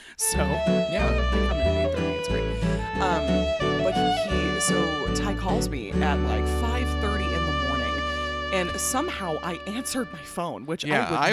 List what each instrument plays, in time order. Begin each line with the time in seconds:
0.22 violin A4
0.33 upright bass D2, steel-string acoustic guitar D3 F#3 B3 F#4 A4
0.54 violin E5
0.66 steel-string acoustic guitar D3 F#3 B3 F#4 A4
0.98 upright bass B1, steel-string acoustic guitar B2 G3 A3 D#4 A4 B4, violin D#5
1.19 violin D5
1.31 steel-string acoustic guitar B2 G3 A3 D#4 A4 B4
1.51 violin E5
1.62 upright bass E2, steel-string acoustic guitar E3 G3 B3 D4 E4 G4 B4
1.85 violin C#5
1.96 steel-string acoustic guitar E3 G3 B3 D4 E4 G4 B4, violin B4
2.28 upright bass A1, steel-string acoustic guitar E3 G3 C#4 E4 A4
2.62 steel-string acoustic guitar E3 G3 C#4 E4 A4
2.80 violin A4
2.93 upright bass D2, steel-string acoustic guitar D3 F#3 B3 F#4 A4
3.12 violin E5
3.27 steel-string acoustic guitar D3 F#3 B3 F#4 A4
3.59 upright bass A1, steel-string acoustic guitar D3 F#3 B3 F#4 A4, violin D5
3.79 violin E5
3.93 steel-string acoustic guitar D3 F#3 B3 F#4 A4, violin F#5
4.17 violin E5
4.30 upright bass D2, steel-string acoustic guitar D3 F#3 B3 F#4 A4, violin D5
4.68 steel-string acoustic guitar D3 F#3 B3 F#4 A4
5.05 upright bass A1, steel-string acoustic guitar D3 F#3 B3 F#4 A4
5.49 steel-string acoustic guitar D3 F#3 B3 F#4 A4
5.91 upright bass D2, steel-string acoustic guitar D3 F#3 B3, violin D5
5.95 steel-string acoustic guitar F#4 A4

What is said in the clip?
So Yeah. I come in at 8:30. It's great. Um, but he, so Ty calls me at like 5:30 in the morning, and somehow I answered my phone, which Yeah, I,